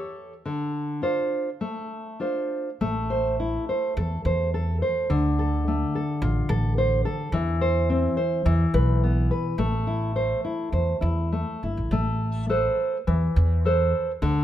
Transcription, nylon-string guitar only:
Already playing: G4 A4 C#5
0.46 D3
1.02 D4 F4 C5
1.61 A3
2.20 D4 F4 C5
2.81 A3
3.10 C5
3.40 E4
3.69 C5
3.98 A4
4.26 C5
4.54 A4
4.82 C5
5.10 D3
5.39 A4
5.68 A3
5.95 A4
6.22 F4
6.50 A4
6.78 C5
7.05 A4
7.33 E3
7.61 C5
7.90 C4
8.17 C5
8.45 E3
8.74 B4
9.03 B3
9.31 B4
9.58 A3
9.87 E4
10.16 C5
10.45 E4
10.73 C5
11.01 E4
11.32 A3
11.64 E4
11.92 A3
12.49 A4 B4 C5
13.07 E3
13.65 A4 B4 C5
14.22 D3

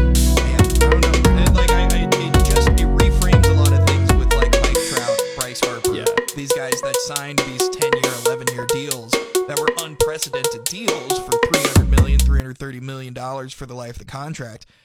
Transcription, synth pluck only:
Already playing: B4
0.37 B4
0.59 F#4
0.81 A#4
1.03 B4
1.25 A#4
1.58 B4
1.69 A#4
2.12 A#4
2.34 F#4
2.56 A#4
3.00 A#4
3.32 B4
3.43 A#4
3.88 A#4
4.09 F#4
4.31 A#4
4.53 C#5
4.75 B4
5.08 C#5
5.18 B4
5.62 B4
5.84 F#4
6.06 A#4
6.50 B4
6.83 C#5
6.94 B4
7.38 B4
7.60 F#4
7.82 A#4
8.03 B4
8.25 A#4
8.58 B4
8.70 A#4
9.13 A#4
9.35 F#4
9.57 A#4
10.00 A#4
10.33 B4
10.44 A#4
10.88 A#4
11.10 F#4
11.32 A#4
11.54 C#5

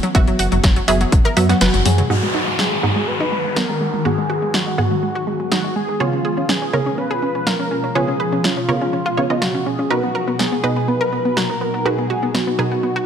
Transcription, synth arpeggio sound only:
0.03 F#3
0.15 F#4
0.28 F#3
0.39 F#4
0.52 F#3
0.64 F#3
0.76 F#3
0.88 G#4
1.01 F#3
1.12 F#3
1.25 A#4
1.37 F#3
1.50 F#3
1.61 B4
1.74 F#3
1.86 F#3
1.98 F#3
2.10 D#4
2.23 G#3
2.34 D#4
2.47 G#3
2.59 G#3
2.72 G#3
2.83 D#4
2.96 G#3
3.08 G#3
3.20 D#4
3.32 G#3
3.45 G#3
3.56 B3
3.69 G#3
3.81 G#3
3.94 G#3
4.05 F#4
4.18 G#3
4.30 F#4
4.42 G#3
4.54 G#3
4.67 G#3
4.78 G#4
4.91 G#3
5.03 G#3
5.15 F#4
5.27 G#3
5.40 G#3
5.51 D#4
5.64 G#3
5.76 G#3
5.89 G#3
6.00 G#4
6.13 C#4
6.25 G#4
6.37 C#4
6.49 C#4
6.62 C#4
6.73 A#4
6.86 C#4
6.98 C#4
7.11 G#4
7.22 C#4
7.35 C#4
7.47 F4
7.59 C#4
7.71 C#4
7.84 C#4
7.95 B4
8.08 C#4
8.20 B4
8.33 C#4
8.44 C#4
8.57 C#4
8.69 A#4
8.81 C#4
8.93 C#4
9.06 F4
9.17 C#4
9.30 C#4
9.42 F4
9.54 C#4
9.66 C#4
9.79 C#4
9.90 A#4
10.03 B3
10.15 A#4
10.28 B3
10.39 B3
10.52 B3
10.64 B4
10.76 B3
10.88 B3
11.01 A#4
11.12 B3
11.25 B3
11.37 F#4
11.49 B3
11.61 B3
11.74 B3
11.86 F#4
11.98 B3
12.10 F#4
12.23 B3
12.34 B3
12.47 B3
12.59 G#4
12.72 B3
12.83 B3
12.96 F#4

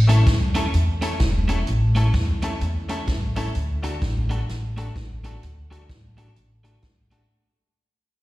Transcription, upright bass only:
Already playing: A1
0.27 E2
0.74 E2
1.21 E1
1.68 A1
2.14 E2
2.61 E2
3.08 A1
3.55 D2
4.03 A1
4.50 A1
4.96 A1
5.43 D2
5.90 A1
6.36 A1
6.83 A1

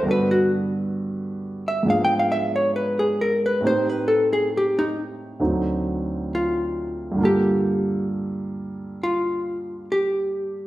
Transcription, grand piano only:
0.03 G2 D3 B3
0.07 F#4 A4
1.83 G#2 F3 B3 D4
1.88 G#4
3.61 A2 A3 C4 D#4
3.65 G4
5.40 D2 D3 F#3 C4 D#4
7.12 G2 D3
7.18 A#3 F4
7.23 A4

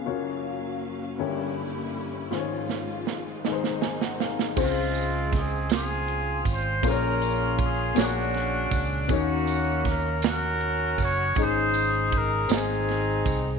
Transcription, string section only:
Already playing: F5
0.06 F#3 A#3 C#4
1.20 G3 A#3 E4
2.31 G#2 F3 G#3 F4
3.47 D#3 C4 D#4

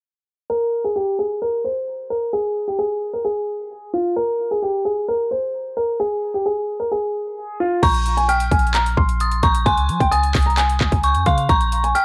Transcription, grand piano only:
0.50 A#4
0.84 G#4
0.96 G4
1.19 G#4
1.42 A#4
1.64 C5
2.10 A#4
2.33 G#4
2.68 G4
2.79 G#4
3.13 A#4
3.25 G#4
3.94 F4
4.16 A#4
4.51 G#4
4.62 G4
4.85 G#4
5.08 A#4
5.31 C5
5.77 A#4
6.00 G#4
6.34 G4
6.46 G#4
6.80 A#4
6.91 G#4
7.60 F4
7.83 A#5
8.17 G#5
8.29 G5
8.52 G#5
8.75 A#5
8.97 C6
9.43 A#5
9.66 G#5
10.00 G5
10.12 G#5
10.46 A#5
10.57 G#5
11.26 F5
11.49 A#5
11.84 G#5
11.95 G5

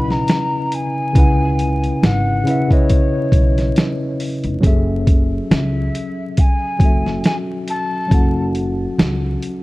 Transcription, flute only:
Already playing: B5
0.11 A#5
0.74 G#5
2.04 F#5
2.72 C#5
5.52 E5
6.39 G#5
7.26 G#5
7.69 A5

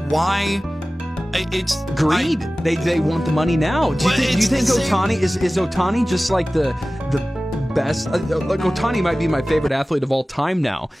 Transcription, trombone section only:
2.78 D3 F#3
2.96 E3 G3
3.12 G3 B3
3.65 G3 B3
3.83 F#3 A3
4.00 E3 G3
4.19 D3 F#3

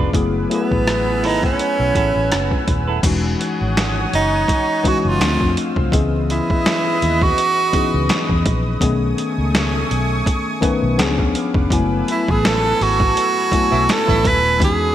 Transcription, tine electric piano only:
Already playing: F3 B3 C#4 D4 G#4
0.12 F#3 A3 B3 E4 G#4
0.49 F#3 A3 B3 E4 G#4
3.03 E3 G#3 C#4 D#4 F#4
4.83 E3 G#3 C#4 D#4 F#4
5.19 F3 A3 C4 D4 F4
5.91 E3 B3 C#4 G#4 D#5
7.72 E3 B3 C#4 D#4 G#4
8.80 D#3 A3 B3 C#4 G#4
10.61 D#3 A3 B3 C#4 B4
10.98 F3 B3 C#4 D4 G#4
11.70 F#3 G#3 B3 E4 G#5
11.78 A3
13.51 F#3 A3 B3 E4 G#5
14.59 E3 G#3 C#4 D#4 F#4

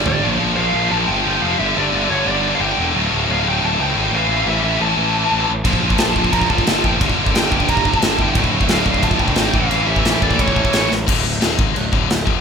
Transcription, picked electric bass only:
Already playing: G1
0.24 A#1
0.41 A#1
0.58 A#1
0.74 A#1
0.92 A#1
1.09 G1
1.25 G1
1.42 F1
1.59 G1
1.77 G1
1.93 G1
2.10 G1
2.26 G1
2.60 G1
2.78 E1
2.94 D1
3.12 D1
3.30 D1
3.46 D1
3.62 D1
3.79 C#2
3.95 G#1
4.11 A1
4.28 A1
4.46 A1
4.63 A1
4.80 A1
4.97 A1
5.32 A1
5.50 A1
5.65 A#1
5.83 A#1
6.01 A#1
6.16 A#1
6.33 A#1
6.50 G1
6.67 G1
6.85 A1
7.01 G1
7.19 G1
7.36 G1
7.52 G1
7.69 G1
8.03 G1
8.19 G1
8.35 D1
8.52 D1
8.70 D1
8.86 D1
9.03 D1
9.20 C#2
9.35 G#1
9.54 A1
9.71 A1
9.87 A1
10.05 A1
10.22 A1
10.39 A1
10.73 A1
10.91 A1
11.08 D1
11.25 D1
11.42 D#1
11.58 G#1
11.76 D1
11.94 D1
12.11 D1
12.27 F1

